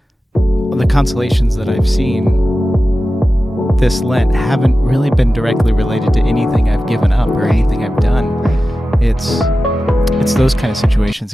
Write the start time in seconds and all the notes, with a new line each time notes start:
0.35 F#2 C#3 F#3 A3 C#4 A4, kick
0.60 open hi-hat
0.84 kick
1.08 open hi-hat
1.31 kick
1.55 open hi-hat
1.66 F#3 A3 C#4 A4
1.79 kick
2.03 open hi-hat
2.25 F#3 A3 C#4 A4, kick
2.50 open hi-hat
2.74 kick
2.98 open hi-hat
3.22 kick
3.46 open hi-hat
3.56 F#3 A3 C#4 A4
3.70 kick
3.93 open hi-hat
4.16 D3 E3 F#3 A3 D4 F#4, kick
4.41 open hi-hat
4.65 kick
4.89 open hi-hat
5.12 kick
5.36 open hi-hat
5.47 E3 A3 D4 F#4
5.60 kick
5.84 open hi-hat
6.06 E3 A3 D4 F#4, kick
6.31 open hi-hat
6.55 kick
6.79 open hi-hat
7.03 kick
7.25 E3 A3 D4 F#4, open hi-hat
7.50 kick
7.74 open hi-hat
7.97 E2 B2 E3 G#3 B3 G#4, kick
8.22 open hi-hat
8.45 kick, snare
8.70 open hi-hat
8.93 kick
9.17 open hi-hat
9.28 E3 G#3 B3 G#4
9.41 E5, kick, snare
9.65 C#5, open hi-hat
9.87 E3 G#3 B3 G#4 B4, kick
10.12 open hi-hat
10.36 kick, snare
10.60 open hi-hat
10.84 kick
11.08 open hi-hat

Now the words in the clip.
the consolations that I've seen this Lent haven't really been directly related to anything I've given up or Right. anything I've done. Right. It's it's those kind of situations.